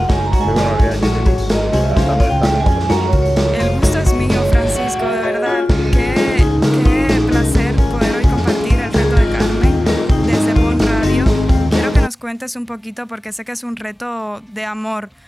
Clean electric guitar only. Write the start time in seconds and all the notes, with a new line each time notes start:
0.09 D#4
0.32 F#4
0.79 D#4
1.03 F#4
1.73 C#4
1.96 C#4
2.20 F4
2.66 C#4
2.90 F#4
3.60 F4
3.83 D#4
4.06 F#4
4.52 D#4
4.76 F#4
5.46 C#4
5.93 C#4
6.16 D#4
6.39 C#4
6.86 F4
7.31 D#4
7.78 C#4
8.01 D#4
8.24 C#4
8.71 F4
9.16 D#4
9.63 C4
9.86 D#4
10.09 C4
10.56 F4
11.02 D#4
11.49 C4
11.72 D#4
11.96 C4